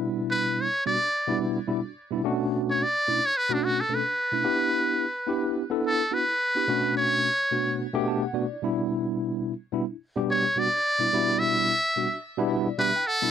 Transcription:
Already playing: tine electric piano B2 G3 B3 D4 E4
0.31 muted trumpet B4
0.61 muted trumpet C#5
0.86 tine electric piano B2 G3 B3 D4 F#4, muted trumpet D5
1.28 tine electric piano B2 G3 B3 D4 E4
1.67 tine electric piano B2 G3 B3 D4 E4
2.11 tine electric piano B2 G3 B3 D4 E4
2.24 tine electric piano B2 A3 C#4 D4 F#4
2.71 muted trumpet C#5
2.83 muted trumpet D5
3.08 tine electric piano B2 A3 C#4 D4 E4
3.26 muted trumpet C#5
3.37 muted trumpet B4
3.50 tine electric piano B2 A3 C#4 D4 F#4, muted trumpet D4
3.65 muted trumpet F#4
3.81 muted trumpet A4
3.89 tine electric piano B2 A3 C#4 D4 A4
3.95 muted trumpet B4
4.05 tine electric piano D4 F#4
4.32 tine electric piano B2 A3 C#4 D4 E4
4.44 tine electric piano B3 D4 E4 G4
5.27 tine electric piano B3 D4 E4 G4
5.70 tine electric piano B3 D4 E4 A4
5.86 muted trumpet A4
6.11 tine electric piano B3 D4 E4 F#4, muted trumpet B4
6.27 tine electric piano E4 A4
6.55 tine electric piano B3 D4 E4 G4
6.68 tine electric piano B2 A3 C#4 D4 F#4
6.97 muted trumpet C#5
7.51 tine electric piano B2 A3 B3 D4 F#4
7.93 tine electric piano B2 A3 B3 D4 G4
8.08 tine electric piano A5
8.23 tine electric piano F#5
8.33 tine electric piano B2 A3 B3 D4 F#4 D5
8.50 tine electric piano D4 E4
8.62 tine electric piano B2 G3 B3 D4 E4
9.72 tine electric piano B2 G3 B3 D4 E4
9.89 tine electric piano D4 E4
10.16 tine electric piano B2 G3 B3 D4 G4
10.31 muted trumpet C#5
10.56 tine electric piano B2 G3 B3 D4 F#4, muted trumpet D5
10.99 tine electric piano B2 G3 B3 D4 E4
11.13 tine electric piano B2 G3 B3 D4 E4
11.39 muted trumpet E5
11.96 tine electric piano B2 G3 B3 D4 F#4
12.38 tine electric piano B2 G3 B3 D4 E4
12.50 tine electric piano D5
12.78 tine electric piano B2 G3 B3 D4 G4 E5, muted trumpet B4
12.95 tine electric piano D4 E4 G5
13.07 muted trumpet A4, tine electric piano F#5
13.22 tine electric piano B2 G3 B3 D4 E4

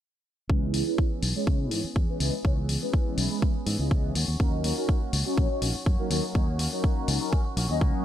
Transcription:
0.49 fingered electric bass C#2, clean electric guitar E3 B3 C#4 G#4, analog polysynth G#3 C#4 E4 B4, kick
0.73 clean electric guitar E3 B3 C#4 G#4, open hi-hat
0.86 analog polysynth G#3 C#4 E4 B4, clean electric guitar B3 C#4 G#4
0.98 clean electric guitar B3 C#4, kick
1.22 fingered electric bass B1, open hi-hat
1.35 analog polysynth G#3 C#4 E4 C#5, clean electric guitar B3 C#4 G#4
1.47 fingered electric bass C#3, clean electric guitar E3, kick
1.59 analog polysynth G#3 C#4 E4 C#5, clean electric guitar B3 C#4 G#4
1.71 fingered electric bass G#2, clean electric guitar E3 B3 C#4 G#4, open hi-hat
1.84 clean electric guitar B3 C#4 G#4, muted fingered electric bass stroke
1.96 fingered electric bass E2, clean electric guitar E3 B3 C#4 G#4, kick
2.08 analog polysynth G#3 C#4 E4 B4
2.20 fingered electric bass C#2, clean electric guitar E3 B3 C#4 G#4, analog polysynth G#3 C#4 E4 B4, open hi-hat
2.32 clean electric guitar B3 C#4 G#4
2.44 fingered electric bass C#2, clean electric guitar E3 B3 C#4 G#4, analog polysynth G#3 C#4 E4 C#5, kick
2.69 clean electric guitar E3 B3 C#4 G#4, open hi-hat
2.81 analog polysynth G#3 C#4 E4 B4, clean electric guitar B3 C#4 G#4
2.93 clean electric guitar E3 B3 C#4 G#4, kick
3.18 fingered electric bass B1, open hi-hat
3.30 analog polysynth G#3 C#4 E4 B4, clean electric guitar B3 C#4 G#4
3.42 kick
3.55 clean electric guitar B3 C#4 G#4
3.66 fingered electric bass G#2, clean electric guitar E3 B3 C#4 G#4, open hi-hat
3.79 fingered electric bass C#2, analog polysynth G#3 C#4 E4 D#5, clean electric guitar B3 C#4 G#4
3.91 clean electric guitar E3 B3 C#4 G#4, kick
4.15 fingered electric bass D#2, clean electric guitar A#3 C#4 F#4, open hi-hat
4.28 fingered electric bass D#2, clean electric guitar C#4 F#4
4.39 fingered electric bass D#2, analog polysynth F#3 C#4 D#4 A#4, clean electric guitar A#3 C#4 F#4, kick
4.64 clean electric guitar A#3 C#4 F#4, open hi-hat
4.77 analog polysynth F#3 C#4 D#4 A#4, clean electric guitar C#4
4.88 clean electric guitar A#3 C#4 F#4, kick
5.13 fingered electric bass C#2, open hi-hat
5.25 analog polysynth F#3 C#4 D#4 C#5, clean electric guitar C#4 F#4
5.37 fingered electric bass A#1, clean electric guitar A#3, kick
5.50 analog polysynth F#3 C#4 D#4 C#5, clean electric guitar C#4 F#4
5.61 fingered electric bass A#1, clean electric guitar A#3 C#4 F#4, open hi-hat
5.74 clean electric guitar C#4 F#4
5.86 fingered electric bass F#2, clean electric guitar A#3 C#4 F#4, kick
5.98 analog polysynth F#3 C#4 D#4 A#4
6.10 fingered electric bass D#2, analog polysynth F#3 C#4 D#4 A#4, clean electric guitar A#3 C#4 F#4, open hi-hat
6.35 fingered electric bass D#2, analog polysynth F#3 C#4 D#4 C#5, clean electric guitar A#3 C#4 F#4, kick
6.59 clean electric guitar A#3 C#4 F#4, open hi-hat
6.72 analog polysynth F#3 C#4 D#4 A#4, clean electric guitar C#4 F#4
6.83 clean electric guitar A#3 C#4 F#4, kick
7.08 fingered electric bass C#2, open hi-hat
7.20 analog polysynth F#3 C#4 D#4 A#4, clean electric guitar C#4 F#4
7.32 clean electric guitar A#3 C#4 F#4, kick
7.45 clean electric guitar C#4 F#4
7.56 fingered electric bass A#1, clean electric guitar A#3 C#4 F#4, open hi-hat
7.69 fingered electric bass D#2, analog polysynth F#3 C#4 D#4 D#5, clean electric guitar C#4 F#4
7.81 fingered electric bass C#2, clean electric guitar A#3 C#4 F#4, kick

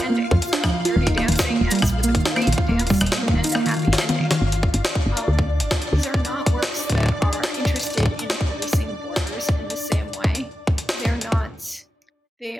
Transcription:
Already playing: synth texture F4 F5
0.10 synth arpeggio sound A#3
0.31 fm bass F2, synth arpeggio sound F4, kick
0.42 closed hi-hat
0.53 synth arpeggio sound D4, snare
0.64 synth arpeggio sound F3, kick, cross-stick
0.85 synth arpeggio sound F4, closed hi-hat
0.96 fm bass D#1, synth arpeggio sound D#3
1.07 synth arpeggio sound D#4, kick, closed hi-hat
1.18 synth arpeggio sound A#3, cross-stick
1.28 fm bass D#1, synth arpeggio sound D#3, closed hi-hat
1.32 closed hi-hat
1.36 kick, snare, closed hi-hat
1.50 synth arpeggio sound A#3
1.61 fm bass D#1
1.71 synth arpeggio sound G3, closed hi-hat, cabasa
1.75 closed hi-hat
1.79 cross-stick, closed hi-hat
1.82 fm bass A#1, synth arpeggio sound A#2, kick, closed hi-hat
1.89 closed hi-hat
2.04 synth arpeggio sound A#3, cabasa
2.15 fm bass D#1, synth arpeggio sound D#3, kick, closed hi-hat
2.25 synth arpeggio sound D#4, snare
2.36 synth arpeggio sound A#3, cross-stick, closed hi-hat
2.42 closed hi-hat
2.47 fm bass A#1, synth arpeggio sound D#3, closed hi-hat
2.53 closed hi-hat
2.58 kick
2.69 fm bass D#1, synth arpeggio sound A#3
2.79 closed hi-hat
2.87 synth arpeggio sound G3, kick, closed hi-hat
2.94 closed hi-hat
3.01 fm bass D#1, synth arpeggio sound A#2, cross-stick, cabasa
3.06 closed hi-hat
3.12 snare
3.23 synth arpeggio sound A#3
3.28 kick
3.33 fm bass D#1, synth arpeggio sound D#3
3.44 synth arpeggio sound D#4, closed hi-hat, cabasa
3.47 cabasa
3.50 cabasa
3.52 synth arpeggio sound A#3, cross-stick, cabasa
3.66 synth arpeggio sound D#3, closed hi-hat
3.68 closed hi-hat
3.71 closed hi-hat
3.74 synth arpeggio sound D#3, closed hi-hat
3.77 closed hi-hat
3.79 closed hi-hat
3.82 closed hi-hat
3.85 fm bass G1, synth arpeggio sound D#3, closed hi-hat
3.93 snare, closed hi-hat
3.98 snare
4.09 synth arpeggio sound D#3, closed hi-hat, high tom
4.20 synth arpeggio sound D#3
4.31 synth arpeggio sound D#3, snare, closed hi-hat
4.41 fm bass G1, synth texture D4 D5
4.52 closed hi-hat
4.63 kick
4.74 fm bass G1, closed hi-hat
4.85 snare
4.95 kick
5.06 fm bass G1
5.17 closed hi-hat
5.28 fm bass D2
5.39 kick
5.60 fm bass G1, closed hi-hat
5.71 kick, snare
5.82 closed hi-hat
5.93 fm bass D2
6.03 closed hi-hat
6.14 kick
6.25 closed hi-hat
6.46 kick, closed hi-hat
6.63 snare
6.90 kick, closed hi-hat
6.92 kick
6.95 kick
6.98 kick
7.00 kick
7.03 kick
7.06 kick
7.08 kick
7.22 kick
7.33 closed hi-hat
7.43 snare
7.54 closed hi-hat
7.65 kick
7.76 closed hi-hat
7.79 closed hi-hat
7.83 closed hi-hat
7.87 closed hi-hat
7.90 closed hi-hat
7.94 kick, closed hi-hat
7.98 kick, closed hi-hat
8.03 kick
8.06 kick
8.19 closed hi-hat
8.30 snare
8.41 kick
8.62 closed hi-hat
8.73 kick
9.16 kick, snare
9.27 closed hi-hat
9.49 kick
9.70 closed hi-hat
9.92 kick, closed hi-hat
10.13 closed hi-hat
10.24 kick
10.35 closed hi-hat
10.67 kick
10.78 closed hi-hat
10.89 snare
11.00 closed hi-hat
11.05 kick
11.21 closed hi-hat
11.32 kick

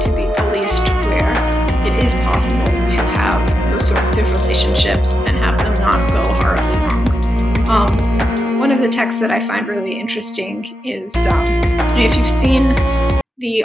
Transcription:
Already playing: sub bass F1, analog synth pad F4 A4 D#5
0.05 kick, closed hi-hat
0.22 closed hi-hat
0.38 kick, clap
0.54 closed hi-hat
0.62 cello G#4, closed hi-hat
0.71 sub bass A#1, analog synth pad A#3, cello F#4, closed hi-hat
0.79 closed hi-hat
0.87 kick, closed hi-hat
1.03 cello D#4, closed hi-hat
1.20 analog synth pad F#3, kick, closed hi-hat, percussion blips
1.36 clap, closed hi-hat
1.52 closed hi-hat
1.68 cello C4, kick, closed hi-hat, percussion blips
1.85 closed hi-hat
2.01 analog synth pad C5, kick, closed hi-hat
2.17 closed hi-hat
2.34 kick, closed hi-hat, percussion blips
2.50 closed hi-hat
2.66 cello F4, kick, closed hi-hat
2.99 cello D#4, clap, closed hi-hat
3.15 kick, closed hi-hat
3.31 sub bass A#1, closed hi-hat
3.48 kick, closed hi-hat
3.80 sub bass C2, kick, closed hi-hat
3.97 clap, closed hi-hat
4.13 kick, closed hi-hat
4.29 closed hi-hat
4.32 closed hi-hat
4.35 closed hi-hat
4.37 closed hi-hat
4.40 closed hi-hat
4.43 closed hi-hat
4.62 closed hi-hat
4.78 kick, closed hi-hat
4.94 kick, closed hi-hat
5.11 closed hi-hat
5.27 sub bass A#1, kick, closed hi-hat
5.43 closed hi-hat
5.60 kick, clap, closed hi-hat
5.76 closed hi-hat
5.92 sub bass A#1, cello C#4, closed hi-hat
6.09 kick, closed hi-hat
6.25 closed hi-hat
6.41 kick, closed hi-hat, percussion blips
6.57 cello D#4, clap, closed hi-hat
6.74 kick, closed hi-hat
6.90 cello A#3, closed hi-hat, percussion blips
7.06 kick, closed hi-hat
7.16 analog synth pad G#4
7.23 closed hi-hat
7.39 closed hi-hat
7.55 kick, closed hi-hat, percussion blips
7.66 closed hi-hat
7.72 closed hi-hat
7.77 closed hi-hat
7.88 kick, closed hi-hat
7.93 kick
7.99 kick
8.04 closed hi-hat
8.15 closed hi-hat
8.20 kick, clap, closed hi-hat
8.37 closed hi-hat
11.14 sub bass A#1, cello F4, closed hi-hat
11.30 kick, closed hi-hat
11.35 analog synth pad F4
11.47 closed hi-hat
11.63 kick, closed hi-hat, percussion blips
11.79 cello D#4, clap, closed hi-hat
11.96 closed hi-hat
12.12 kick, closed hi-hat, percussion blips
12.28 closed hi-hat
12.44 cello C#4, kick, closed hi-hat
12.60 analog synth pad A#4, closed hi-hat
12.77 kick, closed hi-hat, percussion blips
12.94 closed hi-hat
13.10 kick, closed hi-hat

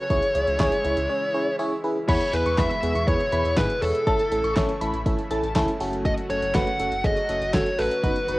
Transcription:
Already playing: analog synth pad C#3, lead electric guitar C#5
0.10 analog synth bass C#2, analog synth pad E3 G#3 E4, fm electric piano C#4 E4 G#4 C#5, kick, closed hi-hat
0.22 closed hi-hat
0.35 analog synth bass C#2, fm electric piano C#4 E4 G#4 C#5, closed hi-hat
0.47 analog synth bass C#2, closed hi-hat
0.60 analog synth bass C#2, fm electric piano C#4 E4 G#4 C#5, kick, snare, clap, closed hi-hat
0.72 closed hi-hat
0.85 analog synth bass C#2, fm electric piano C#4 E4 G#4 C#5, closed hi-hat
0.97 analog synth bass C#2, closed hi-hat
1.09 fm electric piano C#4 E4 G#4 C#5
1.34 fm electric piano C#4 E4 G#4 C#5
1.59 fm electric piano C#4 E4 G#4 C#5
1.84 fm electric piano C#4 E4 G#4 B4
2.08 analog synth bass E2, analog synth pad B2 E3 G#3 E4, fm electric piano B3 E4 G#4 B4, lead electric guitar C#5, synth bell B5, kick, closed hi-hat, crash
2.21 closed hi-hat
2.33 analog synth bass E2, fm electric piano B3 E4 G#4 B4, lead electric guitar B4, closed hi-hat
2.46 analog synth bass E2, synth bell C#6, closed hi-hat
2.58 analog synth bass E2, fm electric piano B3 E4 G#4 B4, lead electric guitar E5, synth bell B5, kick, snare, clap, closed hi-hat
2.70 closed hi-hat
2.83 analog synth bass E2, fm electric piano B3 E4 G#4 B4, closed hi-hat
2.95 analog synth bass E2, synth bell C#6, closed hi-hat
3.08 analog synth bass E2, fm electric piano B3 E4 G#4 B4, lead electric guitar C#5, kick, closed hi-hat
3.20 closed hi-hat
3.32 analog synth bass E2, fm electric piano B3 E4 G#4 B4, synth bell B5, closed hi-hat
3.45 analog synth bass E2, closed hi-hat
3.57 analog synth bass G#2, fm electric piano B3 E4 G#4 B4, lead electric guitar B4, kick, snare, clap, closed hi-hat
3.70 closed hi-hat
3.82 analog synth bass E2, fm electric piano B3 E4 G#4 C#5, lead electric guitar A4, open hi-hat
3.95 closed hi-hat
4.07 analog synth bass A1, analog synth pad C#3 A3, fm electric piano A3 C#4 E4 A4, synth bell A5, kick, closed hi-hat
4.19 closed hi-hat
4.32 analog synth bass A1, fm electric piano A3 C#4 E4 A4, closed hi-hat
4.44 analog synth bass A1, synth bell C#6, closed hi-hat
4.56 analog synth bass A1, fm electric piano A3 C#4 E4 A4, kick, snare, clap, closed hi-hat
4.69 closed hi-hat
4.81 analog synth bass A1, fm electric piano A3 C#4 E4 A4, synth bell B5, closed hi-hat
4.94 analog synth bass A1, closed hi-hat
5.06 analog synth bass A1, fm electric piano A3 C#4 E4 A4, kick, closed hi-hat
5.19 closed hi-hat
5.31 analog synth bass A1, fm electric piano A3 C#4 E4 A4, synth bell A5, closed hi-hat
5.43 analog synth bass A1, closed hi-hat
5.56 analog synth bass C#2, fm electric piano A3 C#4 E4 A4, kick, snare, clap, closed hi-hat
5.68 closed hi-hat
5.80 analog synth bass F#1, analog synth pad F#3 F#4, fm electric piano A3 C#4 F#4 A4, open hi-hat
5.93 closed hi-hat
6.05 lead electric guitar D#5, kick, closed hi-hat
6.18 closed hi-hat
6.30 analog synth bass F#1, fm electric piano A3 C#4 F#4 A4, lead electric guitar C#5, closed hi-hat
6.42 analog synth bass F#1, closed hi-hat
6.55 analog synth bass F#1, fm electric piano A3 C#4 F#4 B4, lead electric guitar F#5, kick, snare, clap, closed hi-hat
6.67 closed hi-hat
6.79 analog synth bass F#1, fm electric piano A3 C#4 F#4 A4, closed hi-hat
6.92 analog synth bass F#1, closed hi-hat
7.04 analog synth bass F#1, fm electric piano A3 C#4 F#4 G#4, lead electric guitar D#5, kick, closed hi-hat
7.17 closed hi-hat
7.29 analog synth bass F#1, fm electric piano A3 C#4 F#4 A4, closed hi-hat
7.41 analog synth bass F#1, closed hi-hat
7.54 analog synth bass F#1, fm electric piano A3 C#4 F#4 A4, lead electric guitar C#5, kick, snare, clap, closed hi-hat
7.66 closed hi-hat
7.79 analog synth bass A1, fm electric piano A3 C#4 F#4 A4, lead electric guitar B4, open hi-hat
7.91 closed hi-hat
8.03 analog synth bass F#1, analog synth pad D#3 B3, fm electric piano B3 D#4 F#4 B4, kick, closed hi-hat
8.16 closed hi-hat
8.28 analog synth bass F#1, fm electric piano B3 D#4 F#4 B4, closed hi-hat

